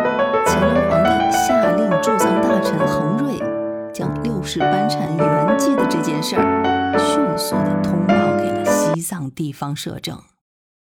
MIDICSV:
0, 0, Header, 1, 2, 480
1, 0, Start_track
1, 0, Key_signature, 2, "major"
1, 0, Tempo, 576369
1, 878, Time_signature, 3, 2, 24, 8
1, 1845, Tempo, 592885
1, 5205, Tempo, 573614
1, 7361, End_track
2, 0, Start_track
2, 0, Title_t, "Grand piano"
2, 0, Program_c, 0, 0
2, 0, Note_on_c, 0, 57, 54
2, 0, Note_on_c, 0, 59, 53
2, 0, Note_on_c, 0, 66, 61
2, 40, Note_on_c, 0, 71, 90
2, 157, Note_on_c, 0, 73, 97
2, 161, Note_off_c, 0, 71, 0
2, 268, Note_off_c, 0, 57, 0
2, 269, Note_off_c, 0, 59, 0
2, 271, Note_off_c, 0, 66, 0
2, 278, Note_off_c, 0, 73, 0
2, 278, Note_on_c, 0, 69, 87
2, 385, Note_on_c, 0, 71, 103
2, 389, Note_on_c, 0, 55, 55
2, 393, Note_on_c, 0, 40, 81
2, 396, Note_on_c, 0, 59, 56
2, 398, Note_off_c, 0, 69, 0
2, 404, Note_on_c, 0, 64, 58
2, 512, Note_off_c, 0, 71, 0
2, 517, Note_on_c, 0, 73, 92
2, 629, Note_on_c, 0, 74, 102
2, 638, Note_off_c, 0, 73, 0
2, 753, Note_off_c, 0, 74, 0
2, 760, Note_on_c, 0, 76, 98
2, 839, Note_off_c, 0, 55, 0
2, 843, Note_off_c, 0, 59, 0
2, 847, Note_off_c, 0, 64, 0
2, 860, Note_off_c, 0, 40, 0
2, 874, Note_on_c, 0, 78, 110
2, 879, Note_off_c, 0, 76, 0
2, 880, Note_on_c, 0, 45, 80
2, 996, Note_off_c, 0, 78, 0
2, 999, Note_on_c, 0, 79, 93
2, 1115, Note_on_c, 0, 78, 97
2, 1120, Note_off_c, 0, 79, 0
2, 1238, Note_off_c, 0, 78, 0
2, 1240, Note_on_c, 0, 76, 100
2, 1348, Note_off_c, 0, 45, 0
2, 1359, Note_on_c, 0, 74, 96
2, 1361, Note_off_c, 0, 76, 0
2, 1364, Note_on_c, 0, 54, 54
2, 1368, Note_on_c, 0, 57, 51
2, 1370, Note_on_c, 0, 62, 61
2, 1505, Note_off_c, 0, 74, 0
2, 1594, Note_on_c, 0, 73, 92
2, 1711, Note_off_c, 0, 54, 0
2, 1714, Note_off_c, 0, 57, 0
2, 1715, Note_off_c, 0, 62, 0
2, 1719, Note_off_c, 0, 73, 0
2, 1720, Note_on_c, 0, 69, 75
2, 1835, Note_on_c, 0, 71, 90
2, 1840, Note_on_c, 0, 55, 51
2, 1841, Note_on_c, 0, 45, 72
2, 1843, Note_off_c, 0, 69, 0
2, 1848, Note_on_c, 0, 57, 52
2, 1854, Note_on_c, 0, 64, 55
2, 1959, Note_off_c, 0, 71, 0
2, 1965, Note_on_c, 0, 74, 78
2, 2072, Note_on_c, 0, 73, 83
2, 2084, Note_off_c, 0, 74, 0
2, 2198, Note_on_c, 0, 71, 71
2, 2199, Note_off_c, 0, 73, 0
2, 2291, Note_off_c, 0, 55, 0
2, 2295, Note_off_c, 0, 57, 0
2, 2297, Note_off_c, 0, 64, 0
2, 2309, Note_off_c, 0, 45, 0
2, 2319, Note_on_c, 0, 73, 85
2, 2322, Note_off_c, 0, 71, 0
2, 2322, Note_on_c, 0, 57, 45
2, 2323, Note_on_c, 0, 50, 58
2, 2324, Note_on_c, 0, 66, 46
2, 2664, Note_off_c, 0, 50, 0
2, 2713, Note_off_c, 0, 57, 0
2, 2714, Note_off_c, 0, 66, 0
2, 2806, Note_on_c, 0, 74, 61
2, 2809, Note_off_c, 0, 73, 0
2, 2814, Note_on_c, 0, 45, 54
2, 3154, Note_off_c, 0, 45, 0
2, 3295, Note_off_c, 0, 74, 0
2, 3299, Note_on_c, 0, 38, 58
2, 3638, Note_off_c, 0, 38, 0
2, 3779, Note_on_c, 0, 78, 89
2, 3785, Note_on_c, 0, 50, 63
2, 3790, Note_on_c, 0, 74, 67
2, 3791, Note_on_c, 0, 66, 70
2, 4229, Note_off_c, 0, 66, 0
2, 4229, Note_off_c, 0, 74, 0
2, 4244, Note_off_c, 0, 50, 0
2, 4251, Note_on_c, 0, 74, 83
2, 4256, Note_off_c, 0, 78, 0
2, 4256, Note_on_c, 0, 54, 46
2, 4259, Note_on_c, 0, 62, 62
2, 4260, Note_on_c, 0, 57, 50
2, 4260, Note_on_c, 0, 69, 64
2, 4479, Note_off_c, 0, 62, 0
2, 4479, Note_off_c, 0, 69, 0
2, 4488, Note_on_c, 0, 73, 83
2, 4491, Note_off_c, 0, 74, 0
2, 4498, Note_on_c, 0, 61, 63
2, 4598, Note_off_c, 0, 54, 0
2, 4601, Note_off_c, 0, 57, 0
2, 4705, Note_off_c, 0, 73, 0
2, 4718, Note_off_c, 0, 61, 0
2, 4728, Note_on_c, 0, 71, 82
2, 4734, Note_on_c, 0, 54, 50
2, 4738, Note_on_c, 0, 57, 48
2, 4738, Note_on_c, 0, 59, 66
2, 4741, Note_on_c, 0, 62, 58
2, 5073, Note_off_c, 0, 54, 0
2, 5076, Note_off_c, 0, 57, 0
2, 5078, Note_off_c, 0, 62, 0
2, 5175, Note_off_c, 0, 59, 0
2, 5202, Note_off_c, 0, 71, 0
2, 5202, Note_on_c, 0, 69, 83
2, 5208, Note_on_c, 0, 42, 68
2, 5212, Note_on_c, 0, 57, 66
2, 5215, Note_on_c, 0, 66, 67
2, 5420, Note_off_c, 0, 69, 0
2, 5432, Note_off_c, 0, 57, 0
2, 5434, Note_off_c, 0, 66, 0
2, 5438, Note_on_c, 0, 78, 94
2, 5448, Note_on_c, 0, 66, 70
2, 5671, Note_off_c, 0, 66, 0
2, 5674, Note_off_c, 0, 42, 0
2, 5680, Note_on_c, 0, 74, 93
2, 5683, Note_off_c, 0, 78, 0
2, 5685, Note_on_c, 0, 54, 54
2, 5690, Note_on_c, 0, 57, 53
2, 5690, Note_on_c, 0, 62, 70
2, 5691, Note_on_c, 0, 69, 68
2, 6034, Note_off_c, 0, 54, 0
2, 6037, Note_off_c, 0, 57, 0
2, 6166, Note_on_c, 0, 43, 76
2, 6170, Note_on_c, 0, 52, 55
2, 6173, Note_on_c, 0, 59, 52
2, 6178, Note_on_c, 0, 64, 57
2, 6616, Note_off_c, 0, 52, 0
2, 6618, Note_off_c, 0, 59, 0
2, 6618, Note_off_c, 0, 62, 0
2, 6619, Note_off_c, 0, 69, 0
2, 6620, Note_off_c, 0, 64, 0
2, 6633, Note_off_c, 0, 43, 0
2, 6644, Note_off_c, 0, 74, 0
2, 6648, Note_on_c, 0, 77, 106
2, 6653, Note_on_c, 0, 44, 76
2, 6657, Note_on_c, 0, 65, 77
2, 6657, Note_on_c, 0, 74, 85
2, 7097, Note_off_c, 0, 65, 0
2, 7097, Note_off_c, 0, 74, 0
2, 7114, Note_off_c, 0, 44, 0
2, 7125, Note_on_c, 0, 74, 90
2, 7126, Note_off_c, 0, 77, 0
2, 7129, Note_on_c, 0, 56, 51
2, 7133, Note_on_c, 0, 71, 72
2, 7134, Note_on_c, 0, 59, 53
2, 7136, Note_on_c, 0, 62, 72
2, 7340, Note_off_c, 0, 74, 0
2, 7352, Note_off_c, 0, 71, 0
2, 7353, Note_off_c, 0, 62, 0
2, 7361, Note_off_c, 0, 56, 0
2, 7361, Note_off_c, 0, 59, 0
2, 7361, End_track
0, 0, End_of_file